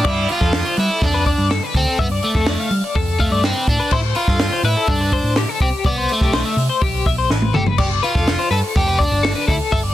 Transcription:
Already playing: G3 B3
0.04 G2 E4 D5, kick, crash
0.29 F4 B4, open hi-hat
0.41 F2 A4, kick, snare
0.53 snare, open hi-hat
0.65 C5
0.77 G3 E4 B4, open hi-hat
0.90 A4
1.02 F2 D4, kick, open hi-hat
1.14 B4
1.26 D5, kick, open hi-hat
1.38 G2
1.51 A4, snare, open hi-hat
1.63 B4
1.74 D2 C4 A4, kick, open hi-hat
1.99 G2 B3 E5, kick, open hi-hat
2.12 D5
2.23 A3, open hi-hat
2.35 F2 A4, kick, snare
2.46 D5, snare, open hi-hat
2.60 F5
2.70 G3, open hi-hat
2.84 D5
2.95 F2 A4, kick, open hi-hat
3.19 A3 F5, kick, open hi-hat
3.31 G2 D5
3.44 C4 B4, snare, open hi-hat
3.67 A2 D4 A4, kick, open hi-hat
3.80 B4
3.91 A2 E4 C5, kick, crash
4.15 F4 B4, open hi-hat
4.28 G2 A4, kick, snare
4.39 snare, open hi-hat
4.53 C5
4.63 A2 E4 B4, open hi-hat
4.77 A4
4.87 G2 D4, kick, open hi-hat
5.01 B4
5.12 C5, kick, open hi-hat
5.23 A2
5.36 G4, snare, open hi-hat
5.49 A4
5.60 C2 C4 G4, kick, open hi-hat
5.84 C2 B3 D5, kick, open hi-hat
5.98 C5
6.09 A3, open hi-hat
6.21 B1 G4, kick, snare
6.33 C5, snare, open hi-hat
6.46 E5
6.57 C3, open hi-hat
6.69 C5
6.81 B1 G4, kick, open hi-hat
7.06 B1 E5, kick, open hi-hat
7.18 C5
7.30 A1 B4, snare
7.42 high tom
7.54 G1 G4 A4, mid tom
7.66 B4, floor tom
7.78 G1 G4 D5, kick, crash
8.03 F4 B4, open hi-hat
8.15 F1 A4, kick, snare
8.27 snare, open hi-hat
8.39 C5
8.51 G2 A4 B4, open hi-hat
8.64 A4
8.75 F1 G4, kick, open hi-hat
8.88 B4
8.99 D4 D5, kick, open hi-hat
9.12 G1
9.23 A4, snare, open hi-hat
9.35 B4
9.47 D2 E4 A4, kick, open hi-hat
9.72 G1 A4 E5, kick, open hi-hat
9.83 D5

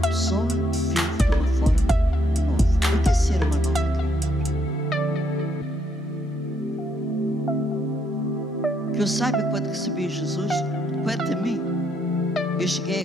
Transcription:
Already playing: E2 D3 A3 C4 E4 G4
0.03 E5, closed hi-hat
0.50 closed hi-hat
0.73 open hi-hat
0.96 clap, closed hi-hat
1.20 C2 D5, kick, closed hi-hat
1.32 cross-stick
1.66 C2, kick, closed hi-hat
1.78 closed hi-hat
1.89 D2 D3 F3 G4 E5, kick, closed hi-hat
2.36 closed hi-hat
2.59 D2, kick, closed hi-hat
2.82 clap, closed hi-hat
3.06 D2 F5, kick, closed hi-hat
3.42 cross-stick
3.52 closed hi-hat
3.64 closed hi-hat
3.75 A4 E5, closed hi-hat
4.22 closed hi-hat
4.45 closed hi-hat
4.92 D5
5.61 D3 A3 C4 E4 G4 E5
6.78 F5
7.48 E5
8.64 D5
9.34 F3 E5
10.50 F5
11.20 A4 E5
12.36 D5

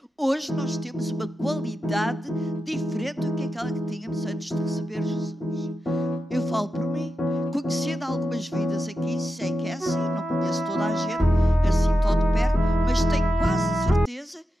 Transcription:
0.48 E3 G#3 D#4
0.94 E3 G#3 D#4
1.39 E3 G#3 D#4
1.83 E3 G#3 D#4
2.28 E3 G#3 D#4
2.72 E3 G#3 D#4
3.17 E3 G#3 D#4
3.61 E3 G#3 D#4
4.07 E3 G#3 D#4
4.51 E3 G#3 D#4
4.95 E3 G#3 D#4
5.40 E3 G#3 D#4
5.86 E3 B3 C#4
6.30 E3 B3 C#4
6.73 E3 B3 C#4
7.18 E3 B3 C#4
7.64 E3 B3 C#4
8.08 E3 B3 C#4
8.52 E3 B3 C#4
8.96 E3 B3 C#4
9.41 E3 B3 C#4
9.81 F#4
9.86 E3 B3 C#4 E4
10.30 E3 B3 C#4
10.74 E3 B3 C#4
11.19 E1 E3 G#3 D#4
11.63 E3 G#3 D#4
12.09 E3 G#3 D#4
12.54 E3 G#3 D#4 E4
12.98 E3 G#3 D#4
13.42 B1 E3 G#3 D#4
13.86 E1 E3 G#3 D#4
13.91 G#4

